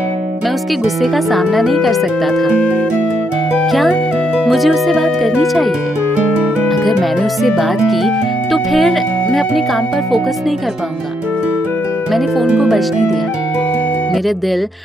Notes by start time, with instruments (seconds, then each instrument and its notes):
Already playing: nylon-string guitar F#3 D#4, recorder F#5
0.41 nylon-string guitar F#3 D#4
0.84 nylon-string guitar E3
1.04 nylon-string guitar G4
1.25 nylon-string guitar G3, recorder A4
1.46 nylon-string guitar E4
1.66 nylon-string guitar G3, recorder B4
1.87 nylon-string guitar G4
2.07 nylon-string guitar E3, recorder C5
2.29 nylon-string guitar A4
2.49 nylon-string guitar A3
2.70 nylon-string guitar F#4
2.90 nylon-string guitar A3, recorder E5
3.10 nylon-string guitar A4
3.30 nylon-string guitar D#3, recorder F#5
3.51 nylon-string guitar B4, recorder G5
3.71 nylon-string guitar B3, recorder E5
3.90 nylon-string guitar F#4, recorder F#5
4.11 nylon-string guitar B3, recorder E5
4.33 nylon-string guitar B4
4.53 nylon-string guitar F#4, recorder D#5
4.73 nylon-string guitar B4
4.94 nylon-string guitar B3
5.14 nylon-string guitar F#4
5.34 nylon-string guitar B3, recorder B4
5.55 nylon-string guitar F#4
5.74 nylon-string guitar D3
5.95 nylon-string guitar G#4, recorder G#4 A4
6.15 nylon-string guitar G#3, recorder A4
6.36 nylon-string guitar E4
6.55 nylon-string guitar G#3, recorder B4
6.77 nylon-string guitar G#4
6.97 nylon-string guitar C3, recorder C5
7.17 nylon-string guitar A4, recorder E5
7.37 nylon-string guitar A3, recorder D5
7.58 nylon-string guitar E4
7.78 nylon-string guitar A3, recorder E5
8.01 nylon-string guitar A4, recorder G5
8.21 nylon-string guitar B2, recorder F#5
8.43 nylon-string guitar F#4
8.64 nylon-string guitar F#3
8.86 nylon-string guitar E4
9.07 nylon-string guitar F#3
9.28 nylon-string guitar F#4
9.49 nylon-string guitar B2
9.70 nylon-string guitar F#4
9.93 nylon-string guitar F#3
10.14 nylon-string guitar D#4
10.36 nylon-string guitar F#3
10.58 nylon-string guitar F#4
10.78 nylon-string guitar E3
11.00 nylon-string guitar G4
11.22 nylon-string guitar G3, recorder A4
11.43 nylon-string guitar E4
11.65 nylon-string guitar G3, recorder B4
11.84 nylon-string guitar G4
12.06 nylon-string guitar E3, recorder C5
12.27 nylon-string guitar A4
12.49 nylon-string guitar A3
12.71 nylon-string guitar F#4
12.92 nylon-string guitar A3, recorder E5
13.13 nylon-string guitar A4
13.27 recorder G5
13.33 nylon-string guitar D#3, recorder F#5
13.54 nylon-string guitar B4
13.74 nylon-string guitar B3
13.94 nylon-string guitar F#4
14.14 nylon-string guitar B3, recorder E5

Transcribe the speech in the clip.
मैं उसके गुस्से का सामना नहीं कर सकता था। क्या मुझे उससे बात करनी चाहिए? अगर मैंने उससे बात की तो फिर मैं अपने काम पर फोकस नहीं कर पाऊँगा। मैंने फ़ोन को बजने दिया। मेरे दिल